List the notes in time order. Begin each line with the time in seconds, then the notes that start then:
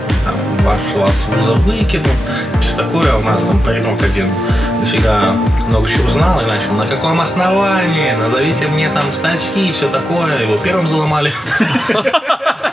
Already playing: C3 G3 A#3 C4 D#4 A#4 C5 G5
0.10 kick, snare
0.34 high conga
0.59 C3 G3 C4 D#4 A#4 D5, kick
0.71 snare
1.07 kick, snare
1.32 C3 G3 C4 D#4 A#4
1.56 kick
1.81 kick
2.05 kick, snare
2.29 high conga
2.54 A#2 F3 A#3 D4 F4 A4 A5, kick
3.02 kick, snare
3.27 A#2 F3 A#3 D4 A4
3.51 kick
4.00 kick, snare
4.25 high conga
4.49 A#2 F3 A#3 D4 A4, kick
4.61 snare
4.86 high conga
4.98 kick, snare
5.22 A#2 F3 A#3 D4 A4
5.35 high conga
5.47 kick
5.59 high conga
5.71 kick
5.95 kick, snare
6.08 A#2 F3 A#3 D4 A#4
6.20 G3 C4 D#4 A#4 C5 G5, kick, high conga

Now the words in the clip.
там вас, вас вуза выкинут, все такое. У нас там паренок один дофига много чего знал и начал, на каком основании, назовите мне там статьи все такое. Его первым заломали.